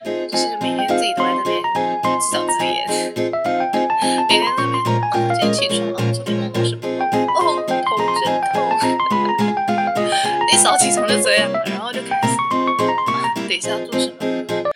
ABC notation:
X:1
M:4/4
L:1/8
Q:"Swing" 1/4=212
K:Fm
V:1 name="Tine electric piano"
z2 a3 g f2 | c'3 b a2 c'2- | c' b a3 z2 =e | f g a =a _a =a b [=bc'] |
d' c' b a g f e d- | d4 z4 | z g a =b c' e g c' | (3b c' b a g [ga] =a b c' |
_c' b a g (3f g f e g | a b g _g f e d c | d =e z3 g b d' | c' d' (3c' b c' d' b z2 |
z6 z =d |]
V:2 name="Steel-string acoustic guitar"
[F,CEA] z [F,CEA] z [F,CEA] z [F,CEA] z | [F,CEA] z [F,CEA] z [F,CEA] z [F,CEA] z | [F,CEA] z [F,CEA] z [F,CEA] z [F,CEA] z | [F,CEA] z [F,CEA] z [F,CEA] z [F,CEA] z |
[B,,F,A,DFB] z [B,,F,A,DFB] z [B,,F,A,DFB] z [B,,F,A,DFB] z | [B,,F,A,DFB] z [B,,F,A,DFB] z [B,,F,A,DFB] z [B,,F,A,DFB] z | [F,CEA] z [F,CEA] z [F,CEA] z [F,CEA] z | [F,CEA] z [F,CEA] z [F,CEA] z [F,CEA] z |
[D,A,_CFA] z [D,A,CFA] z [D,A,CFA] z [D,A,CFA] z | [D,A,_CFA] z [D,A,CFA] z [D,A,CFA] z [D,A,CFA] z | [C,G,B,=EG] z [C,G,B,EG] z [C,G,B,EG] z [C,G,B,EG] z | [F,CEA] z [F,CEA] z [C,G,B,=EG] z [C,G,B,EG] z |
[F,CEA] z [F,CEA] z [F,CEA] z [F,CEA] z |]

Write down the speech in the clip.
就是每天自己都在那边自导自演。每天在那边哦，今天起床哦，昨天梦到什么梦哦，头真痛，一早起床就这样了，然后就开始啊，等一下要做什么呢？